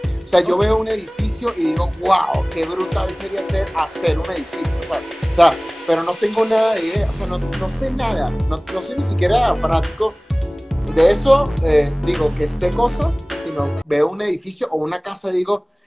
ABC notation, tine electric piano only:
X:1
M:4/4
L:1/16
Q:"Swing 16ths" 1/4=104
K:F#m
V:1 name="Tine electric piano"
[CEFA] z2 [CEFB] z4 [CEFA] z2 [CEFB] z4 | [CEFA] z2 [CEFB] [CEFA] z2 [CEFB] [CEFA] z2 [CEFB] [CEFA] z2 [CEFB] | [CEFA] z [CEFA] z [CEFA] z [CEFA] z8 z | [CEFA] z2 [CEFB] z4 [CEFA] z [CEFA] z [CEFA] z [CEFA]2 |
[CEFA] z2 [CEFB] z4 [CEFA] z [CEFA] z [CEFA] z [CEFA]2 | [CEFA] z2 [CEFB] z4 [CEFA] z [CEFA] z [CEFA] z [CEFA]2 |]